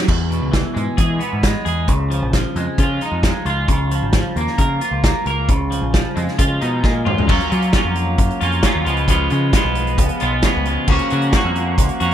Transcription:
0.08 clean electric guitar E2, picked electric bass E2, kick, crash
0.30 clean electric guitar B2, closed hi-hat
0.42 picked electric bass C#2
0.52 clean electric guitar E3, kick, snare, closed hi-hat
0.74 picked electric bass G#2, clean electric guitar G#3, closed hi-hat
0.97 picked electric bass E3, clean electric guitar G#4, kick, closed hi-hat
1.19 clean electric guitar B3, closed hi-hat
1.33 picked electric bass G#2
1.43 clean electric guitar G#3, kick, snare, closed hi-hat
1.65 picked electric bass E2, clean electric guitar G#4, closed hi-hat
1.88 picked electric bass C#2, clean electric guitar C#3, kick, closed hi-hat
2.10 clean electric guitar F3, closed hi-hat
2.22 picked electric bass A#1
2.33 clean electric guitar F3, kick, snare, closed hi-hat
2.56 picked electric bass F2, clean electric guitar G#3, closed hi-hat
2.78 picked electric bass C#3, clean electric guitar F4, kick, closed hi-hat
3.01 clean electric guitar D#4, closed hi-hat
3.12 picked electric bass F2
3.23 clean electric guitar G#3, kick, snare, closed hi-hat
3.45 picked electric bass C#2, clean electric guitar F4, closed hi-hat
3.68 picked electric bass C#2, clean electric guitar C#3, kick, closed hi-hat
3.91 clean electric guitar F3, closed hi-hat
4.02 picked electric bass G#1
4.13 clean electric guitar F3, kick, snare, closed hi-hat
4.36 picked electric bass D#2, clean electric guitar A#3, closed hi-hat
4.47 snare
4.58 picked electric bass C#3, clean electric guitar A#4, kick, closed hi-hat
4.81 clean electric guitar F4, closed hi-hat
4.91 picked electric bass C#2
5.04 clean electric guitar A#3, kick, snare, closed hi-hat
5.26 picked electric bass C#2, clean electric guitar A#4, closed hi-hat
5.49 picked electric bass C#2, clean electric guitar C#3, kick, closed hi-hat
5.71 clean electric guitar F3, closed hi-hat
5.81 picked electric bass A#1
5.94 clean electric guitar F3, kick, snare, closed hi-hat
6.16 picked electric bass F2, clean electric guitar G#3, closed hi-hat
6.28 snare
6.38 picked electric bass C#3, clean electric guitar F4, kick, closed hi-hat
6.61 picked electric bass B2, clean electric guitar D#4, closed hi-hat
6.83 picked electric bass A#2, clean electric guitar G#3, kick, snare
7.05 picked electric bass G#2, clean electric guitar F4, mid tom
7.18 floor tom
7.27 picked electric bass F#2, clean electric guitar F#3 A#3 C#4 F4, kick, crash
7.40 closed hi-hat
7.50 picked electric bass F#3, clean electric guitar A#3 C#4 F4, closed hi-hat
7.62 closed hi-hat
7.73 clean electric guitar F#3 A#3 C#4 F4, kick, snare, closed hi-hat
7.85 picked electric bass F2
7.95 closed hi-hat
8.18 picked electric bass F#2, kick, closed hi-hat
8.30 closed hi-hat
8.41 picked electric bass F2, clean electric guitar A#3 C#4 F4, closed hi-hat
8.52 closed hi-hat
8.62 clean electric guitar F#3 A#3 C#4 F4, kick, snare, closed hi-hat
8.75 picked electric bass D#2
8.85 picked electric bass C#2, clean electric guitar C#3 F3 G#3 B3 F4, closed hi-hat
8.97 closed hi-hat
9.08 clean electric guitar C#3 F3 G#3 B3 F4, kick, closed hi-hat
9.30 picked electric bass C#3, clean electric guitar G#3 B3 F4, closed hi-hat
9.53 clean electric guitar F3 G#3 B3 F4, kick, snare, closed hi-hat
9.65 picked electric bass B1
9.75 closed hi-hat
9.87 closed hi-hat
9.98 picked electric bass C#2, kick, closed hi-hat
10.09 closed hi-hat
10.20 picked electric bass B1, clean electric guitar G#3 B3 F4, closed hi-hat
10.42 clean electric guitar C#3 F3 G#3 B3 F4, kick, snare, closed hi-hat
10.56 picked electric bass C#2
10.65 clean electric guitar G#3 B3 F4, closed hi-hat
10.88 picked electric bass C#2, clean electric guitar C#3 F3 A#3 C#4 F#4, kick, crash
10.99 closed hi-hat
11.10 picked electric bass C#3, clean electric guitar A#3 C#4 F#4, closed hi-hat
11.22 closed hi-hat
11.33 clean electric guitar F3 A#3 C#4 F#4, kick, snare, closed hi-hat
11.45 picked electric bass F2
11.55 closed hi-hat
11.78 picked electric bass C#2, kick, closed hi-hat
11.89 closed hi-hat
12.00 picked electric bass F2, clean electric guitar A#3 C#4 F#4, closed hi-hat

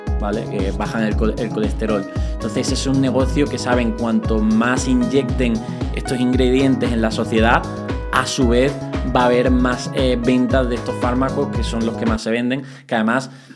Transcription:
Already playing: analog synth pad D#4, grand piano G#4
0.07 picked electric bass C#2, analog synth pad C#4 E4, kick, closed hi-hat, tambourine
0.20 closed hi-hat
0.33 picked electric bass C#3, open hi-hat, tambourine
0.46 picked electric bass C#3, closed hi-hat, tambourine
0.59 picked electric bass C#2, kick, snare, closed hi-hat, tambourine
0.72 closed hi-hat, tambourine
0.85 picked electric bass C#3, open hi-hat, high tom, tambourine
0.98 picked electric bass C#3, closed hi-hat, tambourine
1.11 picked electric bass C#2, kick, closed hi-hat, tambourine
1.24 closed hi-hat, high tom, tambourine
1.37 picked electric bass C#3, open hi-hat, tambourine
1.50 picked electric bass C#3, closed hi-hat, high tom, tambourine
1.63 picked electric bass C#2, kick, snare, closed hi-hat, tambourine
1.76 closed hi-hat
1.88 picked electric bass C#3, grand piano D#5, open hi-hat, tambourine
2.03 closed hi-hat, tambourine
2.16 picked electric bass G#1, analog synth pad G#3 F#4 B4, kick, closed hi-hat, tambourine
2.29 closed hi-hat
2.40 picked electric bass G#2, grand piano C#5, open hi-hat, tambourine
2.55 picked electric bass G#2, closed hi-hat, tambourine
2.68 picked electric bass G#1, kick, snare, closed hi-hat, tambourine
2.81 closed hi-hat, tambourine
2.94 picked electric bass G#2, open hi-hat, high tom, tambourine
3.07 picked electric bass G#2, closed hi-hat, tambourine
3.19 picked electric bass G#1, grand piano B4, kick, closed hi-hat, tambourine
3.33 closed hi-hat, high tom, tambourine
3.46 picked electric bass G#2, open hi-hat, tambourine
3.59 picked electric bass G#2, closed hi-hat, tambourine
3.71 picked electric bass G#1, grand piano B4, kick, snare, closed hi-hat, tambourine
3.85 closed hi-hat
3.98 picked electric bass G#2, open hi-hat, tambourine
4.11 closed hi-hat, tambourine
4.23 picked electric bass B1, analog synth pad B3 G#4, grand piano C#5, kick, closed hi-hat, tambourine
4.38 closed hi-hat, tambourine
4.51 picked electric bass B2, open hi-hat, tambourine
4.64 picked electric bass B2, closed hi-hat, tambourine
4.75 picked electric bass B1, grand piano B4, kick, snare, closed hi-hat, tambourine
4.90 closed hi-hat, tambourine
5.01 picked electric bass B2, grand piano D#5, open hi-hat, high tom, tambourine
5.16 picked electric bass B2, closed hi-hat, tambourine
5.29 picked electric bass B1, kick, snare, closed hi-hat, tambourine
5.42 closed hi-hat, high tom, tambourine
5.55 picked electric bass B2, open hi-hat, tambourine
5.68 picked electric bass B2, closed hi-hat, high tom, tambourine
5.81 picked electric bass B1, kick, snare, closed hi-hat, tambourine
5.94 closed hi-hat
6.05 picked electric bass B2, grand piano F#5, open hi-hat, tambourine
6.20 closed hi-hat, tambourine
6.33 picked electric bass G#1, analog synth pad G#3 F#4 B4, kick, closed hi-hat, tambourine
6.46 closed hi-hat
6.58 picked electric bass G#2, grand piano D#5, clap, open hi-hat, tambourine
6.72 picked electric bass G#2, closed hi-hat, tambourine
6.85 picked electric bass G#1, kick, snare, clap, closed hi-hat, tambourine
6.98 closed hi-hat, tambourine
7.11 picked electric bass G#2, open hi-hat, high tom, tambourine
7.24 picked electric bass G#2, closed hi-hat, tambourine
7.36 picked electric bass G#1, grand piano C#5, kick, closed hi-hat, tambourine
7.50 closed hi-hat, high tom, tambourine
7.64 picked electric bass G#2, open hi-hat, tambourine
7.77 picked electric bass G#2, closed hi-hat, tambourine
7.88 picked electric bass G#1, grand piano B4, kick, snare, clap, closed hi-hat, tambourine
8.03 closed hi-hat
8.15 picked electric bass G#2, grand piano D#5, open hi-hat, tambourine
8.29 closed hi-hat, tambourine
8.41 picked electric bass C#2, analog synth pad C#4 E4, grand piano E5, kick, closed hi-hat, tambourine
8.55 closed hi-hat
8.68 picked electric bass C#3, clap, open hi-hat, tambourine
8.81 picked electric bass C#3, closed hi-hat, tambourine
8.93 picked electric bass C#2, grand piano D#5, kick, snare, clap, closed hi-hat, tambourine
9.07 closed hi-hat, tambourine
9.19 picked electric bass C#3, grand piano C#5, open hi-hat, high tom, tambourine
9.33 picked electric bass C#3, closed hi-hat, tambourine
9.46 picked electric bass C#2, kick, closed hi-hat, tambourine
9.59 closed hi-hat, high tom, tambourine
9.72 picked electric bass C#3, open hi-hat, tambourine
9.85 picked electric bass C#3, closed hi-hat, high tom, tambourine
9.98 picked electric bass C#2, kick, snare, clap, closed hi-hat, tambourine
10.11 closed hi-hat
10.23 picked electric bass C#3, grand piano D#5, open hi-hat, tambourine
10.37 closed hi-hat, tambourine
10.49 picked electric bass G#1, analog synth pad G#3 F#4 B4, grand piano C#5, kick, closed hi-hat, tambourine
10.63 closed hi-hat
10.76 picked electric bass G#2, clap, open hi-hat, tambourine
10.88 picked electric bass G#2, grand piano B4, closed hi-hat, tambourine
11.03 picked electric bass G#1, kick, snare, clap, closed hi-hat, tambourine
11.16 closed hi-hat, tambourine
11.27 picked electric bass G#2, grand piano C#5, open hi-hat, high tom, tambourine
11.42 picked electric bass G#2, closed hi-hat, tambourine
11.53 picked electric bass G#1, grand piano B4, kick, closed hi-hat, tambourine
11.68 closed hi-hat, high tom, tambourine
11.81 picked electric bass G#2, open hi-hat, tambourine
11.94 picked electric bass G#2, closed hi-hat, tambourine
12.05 picked electric bass G#1, grand piano A#4, kick, snare, clap, closed hi-hat, tambourine

